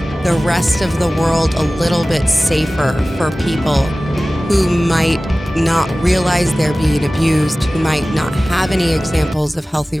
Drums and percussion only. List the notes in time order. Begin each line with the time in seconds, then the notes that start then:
0.11 floor tom
0.29 snare, mid tom
0.48 floor tom, mid tom
0.67 kick, floor tom
0.97 floor tom
1.25 floor tom, mid tom
1.45 kick, floor tom
1.65 floor tom
1.84 snare, mid tom
2.04 floor tom, mid tom
2.22 kick, floor tom
2.51 floor tom
2.79 floor tom, mid tom
2.99 kick, floor tom
3.19 floor tom
3.39 snare, mid tom
3.58 floor tom, mid tom
3.76 kick, floor tom
4.06 floor tom
4.17 snare
4.25 floor tom
4.35 floor tom, mid tom
4.54 kick, floor tom
4.64 mid tom
4.73 floor tom
4.91 mid tom
5.00 floor tom
5.10 floor tom
5.29 kick, floor tom
5.58 floor tom
5.87 floor tom, mid tom
6.06 kick, floor tom
6.25 floor tom
6.46 snare, mid tom
6.65 floor tom, mid tom
6.84 kick, floor tom
7.13 floor tom
7.43 floor tom, mid tom
7.61 kick, floor tom
7.81 floor tom
8.01 snare, mid tom
8.20 floor tom, mid tom
8.38 kick, floor tom
8.66 floor tom
8.96 floor tom, mid tom
9.14 kick, floor tom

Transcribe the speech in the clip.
the rest of the world a little bit safer for people who might not realize they're being abused, who might not have any examples of healthy